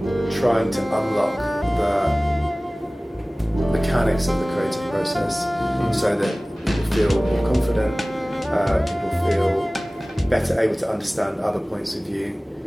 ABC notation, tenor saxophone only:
X:1
M:4/4
L:1/16
Q:"Swing 16ths" 1/4=68
K:Gm
V:1 name="Tenor saxophone"
B,3 C3 D F6- F z2 | A,3 C3 D F6- F z2 | B,3 C3 D F6- F z2 |]